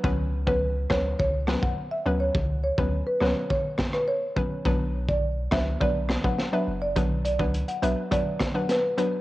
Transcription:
<<
  \new Staff \with { instrumentName = "Marimba" } { \time 4/4 \key b \minor \tempo 4 = 104 r8. b'16 r8 cis''16 r16 cis''16 r8 fis''16 r16 e''16 r16 cis''16 | r8 cis''16 r8 b'16 cis''16 r16 cis''16 r8 b'16 cis''8. r16 | r8. d''16 r8 e''16 r16 d''16 r8 fis''16 r16 e''16 r16 d''16 | r8 d''16 r8 fis''16 e''16 r16 d''16 r8 fis''16 b'8. r16 | }
  \new Staff \with { instrumentName = "Synth pluck" } { \time 4/4 \key b \minor <fis b cis' b'>8. <fis b cis' b'>8. <fis b cis' b'>8 r8 <fis b cis' b'>16 r8. <fis b cis' b'>16 r16 | r8. <fis b cis' b'>16 r8 <fis b cis' b'>16 r4. r16 <fis b cis' b'>16 r16 | <fis b d' b'>4 r8 <fis b d' b'>16 r16 <fis b d' b'>8. <fis b d' b'>16 r16 <fis b d' b'>16 r8 | <fis b d' b'>16 r8 <fis b d' b'>16 r8 <fis b d' b'>16 r16 <fis b d' b'>8. <fis b d' b'>16 r8 <fis b d' b'>16 r16 | }
  \new Staff \with { instrumentName = "Sub bass" } { \clef bass \time 4/4 \key b \minor cis,4. d,8 cis,8. b,,16 r8 d,8 | cis,8. d,8 r16 cis,16 r2 r16 | b,,4. cis,8 b,,8. a,,16 r8 fis,,8 | b,,8. cis,8 r16 b,,16 r2 r16 | }
  \new DrumStaff \with { instrumentName = "Drums" } \drummode { \time 4/4 bd8. bd16 r8 <bd ss sn>8 bd8 <ss sn>16 bd16 r4 | bd8. bd16 r8 <ss sn>8 bd8 <bd ss sn>16 ss16 r8 bd8 | bd8. bd16 r8 <bd ss sn>8 bd8 <ss sn>16 bd16 sn4 | <hh bd>8 hh16 bd16 hh16 hh16 hh8 <hh bd>8 <hh bd ss sn>8 <hh sn>8 hh8 | }
>>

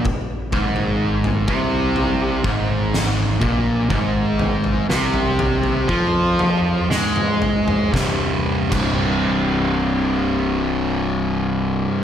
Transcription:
<<
  \new Staff \with { instrumentName = "Distorted electric guitar" } { \clef bass \time 4/4 \key aes \lydian \tempo 4 = 60 r8 aes,4 c4 aes,4 bes,8 | aes,4 c4 f4 aes4 | <c, g, c>16 r8 <c, g, c>2.~ <c, g, c>16 | }
  \new Staff \with { instrumentName = "Fingered electric bass" } { \clef bass \time 4/4 \key aes \lydian r8 aes,,4 c,4 aes,,4 bes,,8 | aes,,4 c,4 f,4 aes,4 | c,,16 r8 c,,2.~ c,,16 | }
  \new DrumStaff \with { instrumentName = "Drums" } \drummode { \time 4/4 <bd tomfh>8 <bd tomfh>16 tomfh16 r16 tomfh16 <bd tomfh>8 tomfh8 bd8 sn8 <bd tomfh>8 | <bd tomfh>8 tomfh16 tomfh16 sn16 tomfh16 tomfh16 tomfh16 <bd tomfh>8 toml8 sn16 toml16 tomfh16 toml16 | <bd sn>8. <cymc bd>16 r4 r4 r4 | }
>>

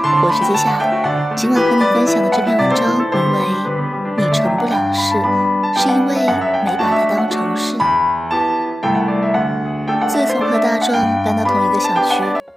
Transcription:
<<
  \new Staff \with { instrumentName = "Grand piano" } { \time 3/4 \key g \major \tempo 4 = 117 <a'' c'''>8 b''16 g''16 a''16 fis''16 <e'' g''>8 <d'' fis''>8 r8 | <g' b'>8 <b' d''>8 <b' e''>8 fis''16 e''16 d''16 <a' c''>8 a'16 | <g' c''>4 <g' b'>4 d''16 e''16 g''16 fis''16 | g''8 b''16 a''16 b''8. a''16 g''16 fis''8 e''16 |
fis''16 e''16 g''16 fis''16 a''16 e''8 fis''16 r4 | b''4 a''4 g''16 fis''16 d''16 e''16 | fis''4 g''16 fis''16 e''16 c''16 d''16 e''8 fis''16 | g''4 b''8. a''16 g''16 fis''16 d''16 e''16 | }
  \new Staff \with { instrumentName = "Grand piano" } { \time 3/4 \key g \major d16 d'16 a16 fis'16 d16 d'16 a16 fis'16 d16 d'16 a16 fis'16 | e16 b16 g16 e'16 e16 b16 g16 e'16 c16 a16 e16 e'16 | d16 b16 g16 d'16 d16 b16 g16 d'16 d16 a16 fis16 d'16 | g,4 <g b d'>4 <g b d'>4 |
fis,4 <a d' fis'>4 <a d' fis'>4 | e,4 <b e' g'>4 <c, a e' a'>4 | d,4 <a d' a'>4 <a d' a'>4 | g,4 <b d' g'>4 <b d' g'>4 | }
>>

